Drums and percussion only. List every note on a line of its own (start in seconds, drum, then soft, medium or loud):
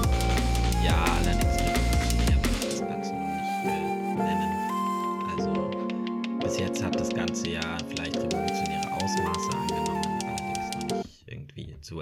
0.03 kick loud
0.03 closed hi-hat medium
0.03 ride bell medium
0.12 snare medium
0.21 snare soft
0.21 closed hi-hat medium
0.29 snare medium
0.38 snare loud
0.38 closed hi-hat medium
0.38 ride bell medium
0.55 snare soft
0.55 closed hi-hat medium
0.64 snare medium
0.72 closed hi-hat medium
0.72 ride bell medium
0.90 kick loud
0.90 snare soft
0.90 closed hi-hat medium
1.07 snare loud
1.07 closed hi-hat medium
1.07 ride bell medium
1.16 snare soft
1.16 closed hi-hat soft
1.24 closed hi-hat medium
1.33 closed hi-hat soft
1.41 kick loud
1.41 closed hi-hat medium
1.41 ride bell medium
1.58 snare medium
1.58 closed hi-hat medium
1.67 snare soft
1.67 closed hi-hat soft
1.76 snare loud
1.76 closed hi-hat medium
1.76 ride bell medium
1.93 kick medium
1.93 snare soft
1.93 closed hi-hat medium
1.93 open hi-hat medium
2.02 snare soft
2.10 closed hi-hat loud
2.10 closed hi-hat medium
2.10 ride bell medium
2.19 snare soft
2.27 kick loud
2.27 closed hi-hat medium
2.45 snare loud
2.45 closed hi-hat medium
2.45 closed hi-hat loud
2.45 ride bell medium
2.53 snare medium
2.53 closed hi-hat soft
2.62 snare soft
2.62 closed hi-hat medium
2.71 closed hi-hat medium
2.79 closed hi-hat medium
2.96 closed hi-hat medium
3.14 closed hi-hat medium
3.31 closed hi-hat medium
3.48 closed hi-hat medium
3.65 closed hi-hat medium
3.83 closed hi-hat medium
3.92 closed hi-hat soft
4.00 closed hi-hat medium
4.17 closed hi-hat medium
4.35 closed hi-hat medium
4.52 closed hi-hat medium
4.69 closed hi-hat medium
4.86 closed hi-hat medium
5.04 closed hi-hat medium
5.21 closed hi-hat medium
5.29 closed hi-hat soft
5.38 closed hi-hat medium
5.55 closed hi-hat medium
5.72 closed hi-hat medium
5.90 closed hi-hat medium
6.07 closed hi-hat medium
6.24 closed hi-hat medium
6.41 closed hi-hat medium
6.59 closed hi-hat medium
6.67 closed hi-hat soft
6.76 closed hi-hat medium
6.93 closed hi-hat medium
7.11 closed hi-hat medium
7.28 closed hi-hat medium
7.45 closed hi-hat medium
7.62 closed hi-hat medium
7.79 closed hi-hat medium
7.97 closed hi-hat medium
8.05 closed hi-hat soft
8.14 closed hi-hat medium
8.31 closed hi-hat medium
8.48 closed hi-hat medium
8.66 closed hi-hat medium
8.83 closed hi-hat medium
9.00 closed hi-hat medium
9.17 closed hi-hat medium
9.34 closed hi-hat medium
9.43 closed hi-hat soft
9.52 closed hi-hat medium
9.69 closed hi-hat medium
9.86 closed hi-hat medium
10.03 closed hi-hat medium
10.21 closed hi-hat medium
10.38 closed hi-hat medium
10.55 closed hi-hat medium
10.72 closed hi-hat medium
10.81 closed hi-hat soft
10.90 closed hi-hat medium